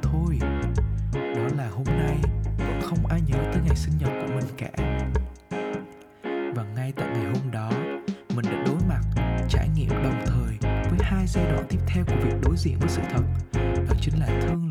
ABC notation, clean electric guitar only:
X:1
M:4/4
L:1/16
Q:"Swing 16ths" 1/4=82
K:Ab
V:1 name="Clean electric guitar"
z2 [A,DFA] z3 [A,DFA] [A,DFA] z2 [A,DFA] z3 [A,DFA] z | z2 [A,CEA] z3 [A,CEA] [A,CEA] z2 [A,CEA] z3 [A,CEA] z | z2 [A,DFA] z3 [A,DFA] [A,DFA] z2 [A,DFA] z3 [A,DFA] z | z2 [A,CEA] z3 [A,CEA] [A,CEA] z2 [A,CEA] z3 [A,CEA] z |
z2 [A,CFA] z3 [A,CFA] [A,CFA] z2 [A,CFA] z3 [A,CFA] z |]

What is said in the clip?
thôi. Đó là hôm nay vẫn không ai nhớ tới ngày sinh nhật của mình cả. Và ngay tại ngày hôm đó, mình đã đối mặt trải nghiệm đồng thời với hai giai đoạn tiếp theo của việc đối diện với sự thật, đó chính là thương